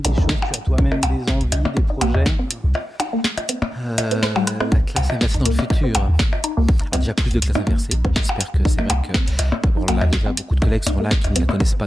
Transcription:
0.05 sub bass A#1, closed hi-hat, zap
0.18 sub bass D#2, synth arpeggio sound C4, kick
0.29 kick, snare, percussion blips
0.42 percussion blips
0.54 closed hi-hat
0.67 sub bass C2
0.78 sub bass C2, synth arpeggio sound D#4, kick
0.91 synth arpeggio sound A#3, percussion blips
1.03 sub bass C2, closed hi-hat, percussion blips
1.27 synth arpeggio sound C4, kick, snare
1.41 sub bass C2, closed hi-hat
1.52 sub bass C2, closed hi-hat, percussion blips
1.65 percussion blips
1.77 kick
1.90 synth arpeggio sound D#4
2.01 sub bass A#1, synth arpeggio sound A#3, closed hi-hat, percussion blips
2.14 sub bass D#2, percussion blips
2.26 kick, snare
2.39 synth arpeggio sound C4
2.51 closed hi-hat
2.64 sub bass C2
2.75 percussion blips
3.00 synth arpeggio sound D#4, closed hi-hat, percussion blips
3.13 synth arpeggio sound A#3
3.24 snare
3.38 closed hi-hat, percussion blips
3.49 synth arpeggio sound C4, closed hi-hat
3.62 percussion blips
3.98 closed hi-hat, percussion blips
4.11 synth arpeggio sound C4, closed hi-hat
4.23 synth arpeggio sound C5, snare
4.36 synth arpeggio sound G3, percussion blips
4.47 cross-stick, closed hi-hat
4.60 synth arpeggio sound C4, cross-stick, percussion blips
4.72 sub bass C2, synth arpeggio sound C4, kick
4.96 sub bass C2, closed hi-hat, percussion blips
5.10 percussion blips
5.21 kick, snare
5.34 sub bass C2, synth arpeggio sound D#4, closed hi-hat
5.45 sub bass C2, synth arpeggio sound A#3, closed hi-hat
5.59 percussion blips
5.70 kick, percussion blips
5.83 synth arpeggio sound C4
5.95 sub bass A#1, closed hi-hat, percussion blips
6.08 sub bass D#2
6.19 kick, snare
6.33 percussion blips
6.44 synth arpeggio sound D#4, closed hi-hat
6.57 sub bass C2, synth arpeggio sound A#3
6.69 sub bass C2, kick
6.93 sub bass C2, synth arpeggio sound C4, closed hi-hat, percussion blips
7.18 kick, snare
7.31 sub bass C2, closed hi-hat
7.42 sub bass C2, closed hi-hat
7.55 synth arpeggio sound D#4, percussion blips
7.67 synth arpeggio sound A#3, kick
7.91 sub bass A#1, closed hi-hat
8.05 sub bass D#2, synth arpeggio sound C4, kick
8.16 kick, snare, percussion blips
8.29 percussion blips
8.41 closed hi-hat
8.54 sub bass C2
8.65 sub bass C2, synth arpeggio sound D#4, kick
8.78 synth arpeggio sound A#3, percussion blips
8.90 sub bass C2, closed hi-hat, percussion blips
9.14 synth arpeggio sound C4, kick, snare
9.27 sub bass C2, closed hi-hat
9.39 sub bass C2, closed hi-hat, percussion blips
9.52 percussion blips
9.64 kick
9.77 synth arpeggio sound D#4
9.88 sub bass A#1, synth arpeggio sound A#3, closed hi-hat, percussion blips
10.01 sub bass D#2, percussion blips
10.13 kick, snare
10.26 synth arpeggio sound C4
10.37 closed hi-hat
10.50 sub bass C2
10.62 sub bass C2, kick, percussion blips
10.86 sub bass C2, synth arpeggio sound D#4, closed hi-hat, percussion blips
11.00 synth arpeggio sound A#3
11.11 kick, snare
11.24 sub bass C2, closed hi-hat, percussion blips
11.36 sub bass C2, synth arpeggio sound C4, closed hi-hat
11.49 percussion blips
11.60 kick

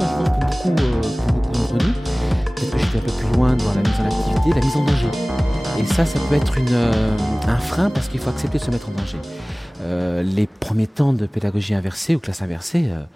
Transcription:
Already playing: tonewheel organ D#3 C4 F#4, analog synth pad C4 D#4 F#4 A4, vibraphone F#5
0.00 analog synth bass D2, open hi-hat
0.16 tonewheel organ D#3 C4 F#4
0.26 vibraphone F#5, kick, closed hi-hat
0.41 analog synth bass C2, kick, cross-stick, closed hi-hat
0.52 cross-stick, open hi-hat
0.59 vibraphone D#5
0.67 tonewheel organ D#3 C4 C5, vibraphone D5, closed hi-hat
0.77 kick, snare, closed hi-hat
0.93 analog synth bass D2, closed hi-hat
1.03 tonewheel organ D#3 C4 A4, vibraphone F5, open hi-hat
1.18 analog synth bass A#1
1.28 tonewheel organ D3 C4 A4, analog synth pad F4 A4, kick, closed hi-hat
1.44 closed hi-hat
1.54 analog synth bass A#1, open hi-hat
1.69 tonewheel organ D3 C4 C5, closed hi-hat
1.80 kick, snare, closed hi-hat
1.95 tonewheel organ D3 C4 A4, closed hi-hat
2.05 analog synth bass A#1, open hi-hat
2.21 tonewheel organ D3 C4 A4
2.31 kick, closed hi-hat
2.46 cross-stick, closed hi-hat
2.57 tonewheel organ D3 C4 A#4, cross-stick, open hi-hat
2.72 analog synth bass A#1, tonewheel organ D3 C4 A4, closed hi-hat
2.82 kick, snare, closed hi-hat
2.98 tonewheel organ D3 C4 A#4, closed hi-hat
3.08 analog synth bass F1, open hi-hat
3.23 analog synth bass G1
3.34 tonewheel organ F3 A#3 A4, analog synth pad A#3, string machine C6, kick, closed hi-hat
3.49 closed hi-hat, high bongo, low conga
3.59 analog synth bass G1, open hi-hat
3.75 tonewheel organ F3 A#3 C5, closed hi-hat, high conga
3.85 vibraphone G5, kick, snare, closed hi-hat, high bongo
4.00 tonewheel organ F3 A#3 A4, closed hi-hat, low conga
4.11 analog synth bass G1, open hi-hat, high bongo
4.26 tonewheel organ F3 A#3 A4
4.36 vibraphone A5, kick, closed hi-hat
4.51 analog synth bass F1, kick, cross-stick, closed hi-hat, high bongo
4.62 cross-stick, open hi-hat
4.77 tonewheel organ F3 A#3 C5, closed hi-hat, high bongo
4.87 vibraphone F5, kick, snare, closed hi-hat
5.03 analog synth bass G1, closed hi-hat
5.12 tonewheel organ F3 A#3 A#4, vibraphone D#5, open hi-hat, high bongo
5.28 analog synth bass C2
5.39 tonewheel organ D#3 C4 A#4, analog synth pad A#3 D#4 G4, kick, closed hi-hat, high bongo
5.54 closed hi-hat, low conga
5.64 analog synth bass C2, open hi-hat
5.80 tonewheel organ D#3 C4 D5, closed hi-hat, high bongo, high conga
5.90 kick, snare, closed hi-hat
6.05 tonewheel organ D#3 C4 A#4, closed hi-hat, high bongo, low conga
6.16 analog synth bass C2, open hi-hat
6.31 tonewheel organ D#3 C4 A#4
6.41 kick, closed hi-hat, high bongo
6.57 cross-stick, closed hi-hat
6.67 cross-stick, open hi-hat, high bongo
6.82 analog synth bass C2, tonewheel organ D#3 C4 D#5, closed hi-hat
6.93 kick, snare, closed hi-hat
7.08 analog synth bass G1, closed hi-hat, high bongo, high conga
7.18 analog synth bass D2, tonewheel organ D#3 C4 A4, analog synth pad A3 C4 F#4, vibraphone F#5, open hi-hat
7.34 high bongo
7.44 tonewheel organ D#3 C4 F#4, kick, closed hi-hat
7.59 closed hi-hat, low conga
7.70 analog synth bass D2, vibraphone D#5, open hi-hat, high bongo
7.85 tonewheel organ D#3 C4 C5, closed hi-hat, high conga
7.95 vibraphone C5, kick, snare, closed hi-hat, high bongo
8.10 tonewheel organ D#3 C4 F#4, closed hi-hat, low conga
8.21 analog synth bass D2, vibraphone D5, open hi-hat
8.36 tonewheel organ D#3 C4 F#4, high bongo
8.47 vibraphone D#5, kick, closed hi-hat
8.61 analog synth bass C2, kick, cross-stick, closed hi-hat, high bongo
8.72 vibraphone C5, cross-stick, open hi-hat
8.87 tonewheel organ D#3 C4 C5, closed hi-hat
8.98 kick, snare, closed hi-hat, high bongo
9.13 analog synth bass D2, closed hi-hat
9.23 tonewheel organ D#3 C4 A4, vibraphone D#5, open hi-hat, high bongo
9.39 analog synth bass A#1
9.49 tonewheel organ D3 C4 A4, analog synth pad D4 F4, vibraphone D5, kick, closed hi-hat
9.64 closed hi-hat, high bongo, low conga
9.75 analog synth bass A#1, open hi-hat
9.90 tonewheel organ D3 C4 C5, closed hi-hat, high bongo, high conga
10.00 kick, snare, closed hi-hat
10.15 tonewheel organ D3 C4 A4, closed hi-hat, low conga
10.26 analog synth bass A#1, open hi-hat, high bongo
10.41 tonewheel organ D3 C4 A4, closed hi-hat
10.52 analog synth bass F1, kick, closed hi-hat, high bongo
10.67 cross-stick, closed hi-hat
10.77 tonewheel organ D3 C4 A#4, cross-stick, open hi-hat
10.92 tonewheel organ D3 C4 A4, closed hi-hat, high bongo
11.03 kick, snare, closed hi-hat
11.18 analog synth bass F1, tonewheel organ D3 C4 A#4, snare, closed hi-hat, high bongo, high conga
11.29 analog synth bass A#1, open hi-hat, high conga
11.44 closed hi-hat, low conga

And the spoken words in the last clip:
hein, je pense pour beaucoup pour beaucoup d'entre nous. Peut-être que j'étais un peu plus loin dans la mise en activité, la mise en danger. Et ça, ça peut être une, euh, un frein parce qu'il faut accepter de se mettre en danger. Euh, les premiers temps de pédagogie inversée ou classe inversée, euh,